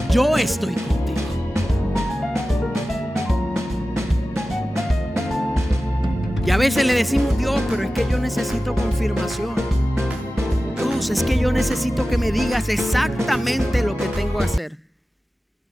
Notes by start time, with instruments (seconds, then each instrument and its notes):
Already playing: grand piano F5
0.09 upright bass A#1, grand piano C#3 G#3 C4 C#5, tonewheel organ F3 A#3 C#4 G#4, string section C#5 F5 G#5 A#5, kick, closed hi-hat
0.36 snare, closed hi-hat
0.49 upright bass F2, grand piano A#4, closed hi-hat
0.76 snare, closed hi-hat
0.89 upright bass C#2, grand piano F3 B3 D#4, tonewheel organ B3 G#4, string section B5, kick, closed hi-hat
1.15 snare, closed hi-hat
1.29 upright bass E1, closed hi-hat
1.55 upright bass F1, snare, closed hi-hat
1.69 upright bass F#1, tonewheel organ D#3 A#3 F#4, grand piano G#3 A#3 D#4, string section D#5 A#5, kick, closed hi-hat
1.95 grand piano A#5, snare, closed hi-hat
2.09 upright bass C#2, grand piano G#5, closed hi-hat
2.22 grand piano F5
2.35 grand piano F#5, snare, closed hi-hat
2.49 upright bass A#1, tonewheel organ D3 F#3 G#3, grand piano G#3 D4 F#4 D5, string section D5 G#5, kick, closed hi-hat
2.62 grand piano A#4
2.75 grand piano D5, snare, closed hi-hat
2.89 upright bass F#2, grand piano E5, closed hi-hat
3.15 grand piano F#5, snare, closed hi-hat
3.25 grand piano C6
3.29 upright bass D#2, tonewheel organ D#3 C#4, grand piano F#3 C#4 F4 A#5, string section C#5 D#5, kick, closed hi-hat
3.56 snare, closed hi-hat
3.69 upright bass A#1, closed hi-hat
3.96 snare, closed hi-hat
4.10 upright bass A#1, kick, closed hi-hat
4.35 grand piano G#5, snare, closed hi-hat
4.50 upright bass G#1, grand piano F#5, closed hi-hat
4.76 grand piano F5, snare, closed hi-hat
4.90 upright bass F2, tonewheel organ A3 C4 F4, string section C5 F5 A5, grand piano D#5, kick, closed hi-hat
5.16 grand piano A3 C4 D#4 F5, snare, closed hi-hat
5.30 upright bass C#2, grand piano A5, closed hi-hat
5.56 upright bass D#2, kick, snare, closed hi-hat
5.71 upright bass C2, kick, snare
6.04 high tom
6.10 upright bass G#1
6.23 mid tom
6.36 upright bass A1, floor tom
6.43 floor tom
6.50 upright bass A#1, grand piano A#2, tonewheel organ C#3 G#3 C4, string section A#4 F5 G#5 A#5, kick, closed hi-hat, tambourine
6.76 grand piano A#3 F4 G#4 C#5, snare, closed hi-hat, tambourine
6.89 upright bass F2, tonewheel organ F4 G#4 C#5, clap, closed hi-hat, tambourine
7.16 grand piano A#3 F4 G#4 C#5, kick, snare, closed hi-hat, tambourine
7.29 upright bass G#1, grand piano G#2, tonewheel organ F#3 A#3 C4 D#4 F#4 A#4, string section C5 F#5, kick, closed hi-hat, tambourine
7.47 tonewheel organ G4
7.55 grand piano A#3 F#4 G#4 C5, tonewheel organ C4 D#4 G#4, snare, clap, closed hi-hat, tambourine
7.70 upright bass B1, clap, closed hi-hat, tambourine
7.96 upright bass C2, grand piano A#3 F#4 G#4 C5, tonewheel organ F#4 C5, snare, closed hi-hat, tambourine
8.10 upright bass C#2, grand piano C#3, tonewheel organ F3 C4 D#4, string section C#4 F5 C6, kick, closed hi-hat, tambourine
8.36 grand piano G#3 C#4 F4 C5, tonewheel organ C#4 F4 G#4, snare, closed hi-hat, tambourine
8.50 upright bass G#1, clap, closed hi-hat, tambourine
8.77 grand piano G#3 C#4 F4 G#4, tonewheel organ F4 G#4 C5, kick, snare, closed hi-hat, tambourine
8.91 upright bass C2, kick, closed hi-hat, tambourine
9.16 grand piano G#3 C#4 F4 C5, snare, clap, closed hi-hat, tambourine
9.31 upright bass A#1, clap, closed hi-hat, tambourine
9.57 upright bass B1, grand piano G#3 C#4 F4 A#4, snare, closed hi-hat, tambourine
9.71 upright bass C2, grand piano C3, string section E5 G5 A#5, kick, closed hi-hat, tambourine
9.97 grand piano A#3 E4 G4 C5, snare, closed hi-hat, tambourine
10.11 upright bass G1, tonewheel organ E4 G4 C5, clap, closed hi-hat, tambourine
10.37 tonewheel organ E3 A#3 D4, grand piano A#3 E4 G4 A4, kick, snare, closed hi-hat, tambourine
10.50 upright bass A1, tonewheel organ E4 A4, kick, closed hi-hat, tambourine
10.77 grand piano A#3 E4 G4 C5, tonewheel organ A#3 E4 G4, snare, clap, closed hi-hat, tambourine
10.91 upright bass D#1, clap, closed hi-hat, tambourine
11.17 upright bass E1, grand piano A#3 E4 G4 C5, snare, closed hi-hat, tambourine
11.31 upright bass F1, tonewheel organ D#3 A#3 C4 D#4 A#4, string section D#5 F5 C6, kick, closed hi-hat, tambourine
11.58 grand piano A#3 D#4 F4 C5, tonewheel organ D#4 C5, snare, closed hi-hat, tambourine
11.71 upright bass C2, clap, closed hi-hat, tambourine
11.98 grand piano A#3 D#4 F4 C5, tonewheel organ C4 D#4 A4, kick, snare, closed hi-hat, tambourine
12.11 upright bass F1, tonewheel organ D#3 A3 C4, string section D#5 A5, kick, closed hi-hat, tambourine
12.37 grand piano A3 D#4 F4 C5, snare, clap, closed hi-hat, tambourine
12.52 upright bass G#1, clap, closed hi-hat, tambourine
12.78 upright bass A1, grand piano A3 D#4 F4 A4, snare, closed hi-hat, tambourine
12.88 tonewheel organ D#5
12.92 upright bass A#1, grand piano A#2, tonewheel organ C3 C#3 G#3 F4 G#4 C#5, string section G#5 A#5 C#6, kick, closed hi-hat, tambourine
13.19 grand piano G#3 C#4 F4 A#4, snare, closed hi-hat, tambourine
13.33 upright bass F2, clap, closed hi-hat, tambourine
13.59 grand piano G#3 C#4 F4 C5, tonewheel organ D#5, kick, snare, closed hi-hat, tambourine
13.73 upright bass C#2, grand piano C#3, tonewheel organ F3 B3 D#4 G#4 B4 F5, string section B5, kick, closed hi-hat, tambourine
13.99 grand piano G#3 C#4 F4 B4, tonewheel organ G#4 B4 D#5, snare, clap, closed hi-hat, tambourine
14.13 upright bass E1, clap, closed hi-hat, tambourine
14.39 upright bass F1, grand piano G#3 C#4 F4 A#4, tonewheel organ A#4 C#5, snare, closed hi-hat, tambourine
14.53 upright bass F#1, tonewheel organ G#3 A#3 D#4, string section F#5 A#5, kick, closed hi-hat, tambourine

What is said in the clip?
yo estoy contigo. Y a veces le decimos, Dios, pero es que yo necesito confirmación. Dios, es que yo necesito que me digas exactamente lo que tengo que hacer.